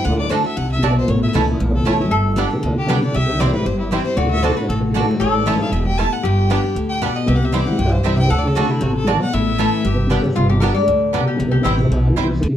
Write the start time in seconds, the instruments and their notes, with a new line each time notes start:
0.05 upright bass D2, steel-string acoustic guitar D3, fiddle F#5
0.19 fiddle D5
0.29 steel-string acoustic guitar D3 A3 D4 F#4, mandolin A3 F#4 D5 A5, five-string banjo A3 D4, fiddle C5
0.44 steel-string acoustic guitar D4 F#4, fiddle E5
0.57 upright bass C2, steel-string acoustic guitar C3, fiddle F#5
0.72 fiddle E5
0.82 upright bass B1, steel-string acoustic guitar B2, mandolin A3 F#4 D5 A5, five-string banjo A3 D4, fiddle D5
0.98 fiddle C5
1.08 upright bass A1, steel-string acoustic guitar A2, fiddle C#5
1.23 fiddle E5
1.33 upright bass C#2, steel-string acoustic guitar E3 A3 C#4 E4, mandolin A3 E4 C#5 A5, five-string banjo A3 C#4 E4
1.47 steel-string acoustic guitar C#4 E4
1.60 upright bass B1, steel-string acoustic guitar E2
1.75 fiddle A4
1.85 upright bass A1, steel-string acoustic guitar E3 A3 C#4 E4, mandolin A3 E4 C#5 A5, five-string banjo A3 C#4 E4, fiddle C#5
2.01 fiddle E5
2.11 upright bass G1, steel-string acoustic guitar G2, resonator guitar played with a steel bar A4
2.36 steel-string acoustic guitar G3 B3 D4 G4, five-string banjo G3 B3 D4, mandolin B3 G4 D5 G5
2.51 steel-string acoustic guitar D4 G4
2.63 upright bass D2, steel-string acoustic guitar D3
2.78 fiddle G4
2.88 steel-string acoustic guitar G3 B3 D4 G4, five-string banjo G3 B3 D4, mandolin B3 G4 D5 G5, fiddle B4
3.03 steel-string acoustic guitar D4 G4, fiddle D5
3.14 upright bass C2, steel-string acoustic guitar C3, resonator guitar played with a steel bar G4, fiddle E5
3.40 steel-string acoustic guitar E3 G3 C4 E4, five-string banjo G3 C4 E4, mandolin C4 E4 C5 G5, fiddle D5
3.54 steel-string acoustic guitar C4 E4, fiddle B4
3.66 upright bass G1, steel-string acoustic guitar G2, fiddle C5
3.80 fiddle E4
3.91 steel-string acoustic guitar E3 G3 C4 E4, five-string banjo G3 C4 E4, mandolin C4 E4 C5 G5, fiddle G4
4.04 steel-string acoustic guitar C4 E4, fiddle C5
4.17 upright bass D2, steel-string acoustic guitar D3, resonator guitar played with a steel bar F#4, fiddle D5
4.31 fiddle E5
4.43 steel-string acoustic guitar D3 A3 D4 F#4, mandolin A3 F#4 D5 A5, five-string banjo A3 D4, fiddle C5
4.56 steel-string acoustic guitar D4 F#4, fiddle B4
4.68 upright bass A1, steel-string acoustic guitar A2, fiddle A4
4.94 steel-string acoustic guitar D3 A3 D4 F#4, mandolin A3 F#4 D5 A5, five-string banjo A3 D4
5.20 upright bass A1, steel-string acoustic guitar A2, resonator guitar played with a steel bar A4, fiddle C#5
5.35 fiddle D5
5.46 steel-string acoustic guitar E3 A3 C#4 E4, mandolin A3 E4 C#5 A5, five-string banjo A3 C#4 E4, fiddle E5
5.60 steel-string acoustic guitar C#4 E4, fiddle F5
5.72 upright bass E1, steel-string acoustic guitar B2, fiddle E5
5.83 resonator guitar played with a steel bar G4, fiddle G5
5.98 steel-string acoustic guitar A2, mandolin A3 E4 C#5 A5, five-string banjo A3 C#4 E4, fiddle A5
6.13 fiddle F#5
6.23 upright bass G1, steel-string acoustic guitar G2, resonator guitar played with a steel bar G4, fiddle G5
6.50 steel-string acoustic guitar G3 B3 D4 G4, five-string banjo G3 B3 D4, mandolin B3 G4 D5 G5
6.64 steel-string acoustic guitar D4 G4
6.75 upright bass D2, steel-string acoustic guitar A2
6.89 fiddle G5
7.02 steel-string acoustic guitar B2, five-string banjo G3 B3 D4, mandolin B3 G4 D5 G5, fiddle F#5
7.16 fiddle D#5
7.27 upright bass C2, steel-string acoustic guitar C3, resonator guitar played with a steel bar G4, fiddle E5
7.36 fiddle F#5
7.45 fiddle E5
7.52 steel-string acoustic guitar E3 G3 C4 E4, five-string banjo G3 C4 E4, mandolin C4 E4 C5 G5, fiddle D5
7.67 steel-string acoustic guitar C4 E4, fiddle F#5
7.79 upright bass B1, steel-string acoustic guitar G2, fiddle G5
7.93 fiddle C5
8.03 upright bass C2, steel-string acoustic guitar E3 G3 C4 E4, five-string banjo G3 C4 E4, mandolin C4 E4 C5 G5, fiddle E5
8.18 steel-string acoustic guitar C4 E4, fiddle G5
8.30 upright bass D2, steel-string acoustic guitar D3, resonator guitar played with a steel bar A4, fiddle F#5
8.38 fiddle D5
8.47 fiddle A4
8.55 steel-string acoustic guitar D3 A3 D4 F#4, mandolin A3 F#4 D5 A5, five-string banjo A3 D4, fiddle F#4
8.70 fiddle E4
8.81 upright bass A1, steel-string acoustic guitar C3, fiddle F#4
8.96 fiddle A4
9.07 steel-string acoustic guitar B2, mandolin A3 F#4 D5 A5, five-string banjo A3 D4, fiddle D5
9.21 fiddle F#5
9.33 upright bass A1, steel-string acoustic guitar A2, resonator guitar played with a steel bar E4, fiddle E5
9.58 steel-string acoustic guitar E3 A3 C#4 E4, mandolin A3 E4 C#5 A5, five-string banjo A3 C#4 E4
9.85 upright bass G1, steel-string acoustic guitar G2, resonator guitar played with a steel bar G4
10.10 steel-string acoustic guitar G3 B3 D4 G4, five-string banjo G3 B3 D4, mandolin B3 G4 D5 G5
10.24 steel-string acoustic guitar D4 G4
10.36 upright bass G1, steel-string acoustic guitar G2, resonator guitar played with a steel bar F4
10.49 resonator guitar played with a steel bar G4
10.60 steel-string acoustic guitar G3 B3 D4 G4, five-string banjo G3 B3 D4, mandolin B3 G4 D5 G5, resonator guitar played with a steel bar A#4
10.74 steel-string acoustic guitar D4 G4, resonator guitar played with a steel bar D5
10.87 upright bass D2, steel-string acoustic guitar A2
11.13 steel-string acoustic guitar B2, five-string banjo G3 B3 D4, mandolin B3 G4 D5 G5, resonator guitar played with a steel bar A#4
11.27 resonator guitar played with a steel bar G4
11.39 upright bass C2, steel-string acoustic guitar C3
11.51 resonator guitar played with a steel bar G4
11.63 upright bass A1, steel-string acoustic guitar E3 G3 C4 E4, five-string banjo G3 C4 E4, mandolin C4 E4 C5 G5, resonator guitar played with a steel bar E4
11.79 steel-string acoustic guitar C4 E4
11.90 upright bass B1, steel-string acoustic guitar B2
12.16 upright bass C2, steel-string acoustic guitar C3, five-string banjo G3 C4 E4, mandolin C4 E4 C5 G5
12.42 upright bass D2, steel-string acoustic guitar D3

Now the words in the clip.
kalau ceritanya Umi sama Abi ini berkali-kali di penjara katanya malah. Dikejar-kejar ketika zaman era Soeharto. Dan cerita kalau saya nikah itu mas gitu. Ketika saya itu nikah dapat beberapa hari terus saya di